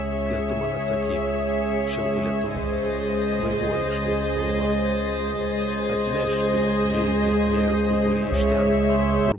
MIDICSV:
0, 0, Header, 1, 10, 480
1, 0, Start_track
1, 0, Key_signature, 4, "minor"
1, 0, Tempo, 576923
1, 2128, Time_signature, 5, 2, 24, 8
1, 7753, End_track
2, 0, Start_track
2, 0, Title_t, "Violin section"
2, 0, Program_c, 0, 48
2, 2131, Note_on_c, 0, 87, 28
2, 2133, Note_on_c, 0, 93, 29
2, 5170, Note_off_c, 0, 93, 0
2, 5170, Note_on_c, 0, 92, 29
2, 6177, Note_off_c, 0, 92, 0
2, 6656, Note_off_c, 0, 87, 0
2, 6931, Note_on_c, 0, 85, 37
2, 7407, Note_on_c, 0, 91, 37
2, 7753, Note_off_c, 0, 85, 0
2, 7753, Note_off_c, 0, 91, 0
2, 7753, End_track
3, 0, Start_track
3, 0, Title_t, "Harp"
3, 0, Program_c, 1, 46
3, 0, Note_on_c, 1, 78, 24
3, 0, Note_on_c, 1, 90, 24
3, 216, Note_on_c, 1, 92, 26
3, 1410, Note_on_c, 1, 97, 27
3, 2012, Note_off_c, 1, 78, 0
3, 2016, Note_off_c, 1, 90, 0
3, 2849, Note_off_c, 1, 97, 0
3, 3461, Note_off_c, 1, 92, 0
3, 7395, Note_on_c, 1, 73, 32
3, 7398, Note_on_c, 1, 84, 36
3, 7753, Note_off_c, 1, 73, 0
3, 7753, Note_off_c, 1, 84, 0
3, 7753, End_track
4, 0, Start_track
4, 0, Title_t, "Violin section"
4, 0, Program_c, 2, 48
4, 0, Note_on_c, 2, 76, 36
4, 2092, Note_off_c, 2, 76, 0
4, 2138, Note_on_c, 2, 75, 43
4, 4505, Note_off_c, 2, 75, 0
4, 4515, Note_on_c, 2, 75, 45
4, 6888, Note_off_c, 2, 75, 0
4, 6923, Note_on_c, 2, 76, 53
4, 7753, Note_off_c, 2, 76, 0
4, 7753, End_track
5, 0, Start_track
5, 0, Title_t, "Ambient pad"
5, 0, Program_c, 3, 92
5, 0, Note_on_c, 3, 68, 49
5, 0, Note_on_c, 3, 73, 49
5, 0, Note_on_c, 3, 76, 46
5, 2092, Note_off_c, 3, 68, 0
5, 2092, Note_off_c, 3, 76, 0
5, 2095, Note_off_c, 3, 73, 0
5, 2121, Note_on_c, 3, 75, 50
5, 2122, Note_on_c, 3, 68, 52
5, 2122, Note_on_c, 3, 72, 49
5, 4492, Note_off_c, 3, 68, 0
5, 4523, Note_off_c, 3, 75, 0
5, 4525, Note_off_c, 3, 72, 0
5, 4533, Note_on_c, 3, 75, 50
5, 4535, Note_on_c, 3, 72, 52
5, 4536, Note_on_c, 3, 68, 52
5, 6897, Note_off_c, 3, 75, 0
5, 6898, Note_off_c, 3, 72, 0
5, 6899, Note_off_c, 3, 68, 0
5, 6914, Note_on_c, 3, 76, 56
5, 6916, Note_on_c, 3, 68, 53
5, 6916, Note_on_c, 3, 73, 56
5, 7753, Note_off_c, 3, 68, 0
5, 7753, Note_off_c, 3, 73, 0
5, 7753, Note_off_c, 3, 76, 0
5, 7753, End_track
6, 0, Start_track
6, 0, Title_t, "Violin section"
6, 0, Program_c, 4, 48
6, 0, Note_on_c, 4, 73, 32
6, 2099, Note_off_c, 4, 73, 0
6, 2126, Note_on_c, 4, 72, 35
6, 4494, Note_off_c, 4, 72, 0
6, 4527, Note_on_c, 4, 72, 43
6, 6894, Note_off_c, 4, 72, 0
6, 6924, Note_on_c, 4, 73, 45
6, 7753, Note_off_c, 4, 73, 0
6, 7753, End_track
7, 0, Start_track
7, 0, Title_t, "Viola section"
7, 0, Program_c, 5, 48
7, 0, Note_on_c, 5, 68, 36
7, 2097, Note_off_c, 5, 68, 0
7, 2126, Note_on_c, 5, 68, 41
7, 4494, Note_off_c, 5, 68, 0
7, 4526, Note_on_c, 5, 68, 50
7, 6894, Note_off_c, 5, 68, 0
7, 6926, Note_on_c, 5, 68, 55
7, 7753, Note_off_c, 5, 68, 0
7, 7753, End_track
8, 0, Start_track
8, 0, Title_t, "Cello section"
8, 0, Program_c, 6, 48
8, 0, Note_on_c, 6, 37, 36
8, 2095, Note_off_c, 6, 37, 0
8, 2133, Note_on_c, 6, 37, 42
8, 4497, Note_off_c, 6, 37, 0
8, 4525, Note_on_c, 6, 37, 50
8, 6893, Note_off_c, 6, 37, 0
8, 6925, Note_on_c, 6, 37, 55
8, 7753, Note_off_c, 6, 37, 0
8, 7753, End_track
9, 0, Start_track
9, 0, Title_t, "Double bass section"
9, 0, Program_c, 7, 48
9, 0, Note_on_c, 7, 37, 38
9, 2098, Note_off_c, 7, 37, 0
9, 2130, Note_on_c, 7, 37, 43
9, 4496, Note_off_c, 7, 37, 0
9, 4524, Note_on_c, 7, 37, 46
9, 6893, Note_off_c, 7, 37, 0
9, 6922, Note_on_c, 7, 37, 51
9, 7753, Note_off_c, 7, 37, 0
9, 7753, End_track
10, 0, Start_track
10, 0, Title_t, "Taiko and cinematic ensemble drums"
10, 2130, Note_on_c, 9, 41, 44
10, 2213, Note_off_c, 9, 41, 0
10, 2849, Note_on_c, 9, 41, 26
10, 2932, Note_off_c, 9, 41, 0
10, 6922, Note_on_c, 9, 41, 49
10, 7006, Note_off_c, 9, 41, 0
10, 7644, Note_on_c, 9, 41, 28
10, 7728, Note_off_c, 9, 41, 0
10, 7753, End_track
0, 0, End_of_file